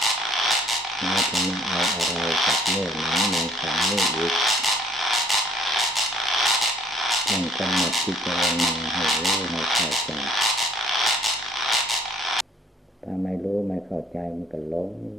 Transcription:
0.01 short guiro medium
0.18 long guiro medium
0.51 short guiro medium
0.68 short guiro medium
0.85 long guiro medium
1.17 short guiro medium
1.34 short guiro medium
1.50 long guiro medium
1.83 short guiro medium
2.00 short guiro medium
2.16 long guiro medium
2.50 short guiro medium
2.66 short guiro medium
2.82 long guiro medium
3.16 short guiro medium
3.32 short guiro medium
3.49 long guiro medium
3.81 short guiro medium
3.97 short guiro medium
4.14 long guiro medium
4.47 short guiro medium
4.63 short guiro medium
4.80 long guiro medium
5.13 short guiro medium
5.29 short guiro medium
5.45 long guiro medium
5.79 short guiro medium
5.96 short guiro medium
6.13 long guiro medium
6.46 short guiro medium
6.61 short guiro medium
6.78 long guiro medium
7.11 short guiro medium
7.27 short guiro medium
7.44 long guiro medium
7.76 short guiro medium
7.93 short guiro medium
8.09 long guiro medium
8.43 short guiro medium
8.59 short guiro medium
8.75 long guiro medium
9.08 short guiro medium
9.25 short guiro medium
9.41 long guiro medium
9.75 short guiro medium
9.91 short guiro medium
10.08 long guiro medium
10.41 short guiro medium
10.57 short guiro medium
10.73 long guiro medium
11.06 short guiro medium
11.23 short guiro medium
11.39 long guiro medium
11.72 short guiro medium
11.89 short guiro medium
12.05 long guiro medium

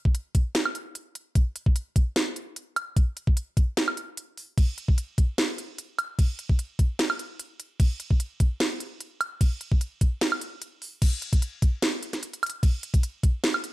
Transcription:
0.05 kick loud
0.15 closed hi-hat medium
0.35 kick loud
0.35 closed hi-hat medium
0.55 snare loud
0.55 closed hi-hat medium
0.66 high woodblock medium
0.75 closed hi-hat medium
0.95 closed hi-hat medium
1.15 closed hi-hat medium
1.35 kick loud
1.35 closed hi-hat medium
1.56 closed hi-hat medium
1.66 kick loud
1.76 closed hi-hat medium
1.96 kick loud
1.96 closed hi-hat medium
2.16 snare loud
2.16 closed hi-hat medium
2.36 closed hi-hat medium
2.56 closed hi-hat medium
2.76 closed hi-hat medium
2.76 high woodblock medium
2.96 kick loud
2.96 closed hi-hat medium
3.17 closed hi-hat medium
3.27 kick loud
3.37 closed hi-hat medium
3.57 kick loud
3.57 closed hi-hat medium
3.77 snare loud
3.77 closed hi-hat medium
3.88 high woodblock medium
3.97 closed hi-hat medium
4.17 closed hi-hat medium
4.37 open hi-hat medium
4.58 kick loud
4.58 closed hi-hat medium
4.58 crash medium
4.78 closed hi-hat medium
4.88 kick loud
4.98 closed hi-hat medium
5.18 kick loud
5.18 closed hi-hat medium
5.38 snare loud
5.38 closed hi-hat medium
5.38 crash soft
5.58 closed hi-hat medium
5.78 closed hi-hat medium
5.99 closed hi-hat medium
5.99 high woodblock medium
6.19 kick loud
6.19 closed hi-hat medium
6.19 crash soft
6.39 closed hi-hat medium
6.49 kick loud
6.59 closed hi-hat medium
6.79 kick loud
6.79 closed hi-hat medium
6.99 snare loud
6.99 closed hi-hat medium
6.99 crash soft
7.10 high woodblock medium
7.19 closed hi-hat medium
7.39 closed hi-hat medium
7.60 closed hi-hat medium
7.80 kick loud
7.80 closed hi-hat medium
7.80 crash soft
8.00 closed hi-hat medium
8.11 kick loud
8.20 closed hi-hat medium
8.40 kick loud
8.40 closed hi-hat medium
8.60 snare loud
8.60 closed hi-hat medium
8.60 crash soft
8.80 closed hi-hat medium
9.00 closed hi-hat medium
9.21 closed hi-hat medium
9.21 high woodblock medium
9.41 kick loud
9.41 closed hi-hat medium
9.41 crash soft
9.61 closed hi-hat medium
9.72 kick loud
9.81 closed hi-hat medium
10.01 kick medium
10.01 closed hi-hat medium
10.21 snare loud
10.21 closed hi-hat medium
10.21 crash soft
10.32 high woodblock medium
10.41 closed hi-hat medium
10.62 closed hi-hat medium
10.82 open hi-hat medium
11.02 kick loud
11.02 closed hi-hat medium
11.02 crash loud
11.02 crash soft
11.22 closed hi-hat medium
11.33 kick loud
11.33 closed hi-hat medium
11.42 closed hi-hat medium
11.62 kick loud
11.62 closed hi-hat medium
11.82 snare loud
11.82 closed hi-hat medium
11.82 crash soft
12.03 closed hi-hat medium
12.13 snare soft
12.13 closed hi-hat medium
12.23 closed hi-hat medium
12.33 closed hi-hat medium
12.43 closed hi-hat medium
12.43 high woodblock medium
12.46 closed hi-hat medium
12.50 closed hi-hat medium
12.63 kick loud
12.63 closed hi-hat medium
12.63 crash soft
12.83 closed hi-hat medium
12.94 kick loud
12.94 closed hi-hat medium
13.03 closed hi-hat medium
13.23 kick loud
13.23 closed hi-hat medium
13.44 snare loud
13.44 closed hi-hat medium
13.44 crash soft
13.54 high woodblock medium
13.64 closed hi-hat medium

